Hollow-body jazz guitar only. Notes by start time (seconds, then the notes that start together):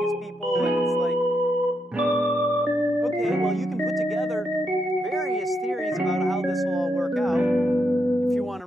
Already playing: C#3 F3 C4 D#4
0.55 F3
0.60 B3 D#4
0.66 G#4
1.92 A#2 G#3 B3
1.97 D4
3.24 D#3
3.28 F#3 C#4
5.92 D#3
5.96 F#3 C#4
7.27 G2
7.32 F3 B3
7.38 D4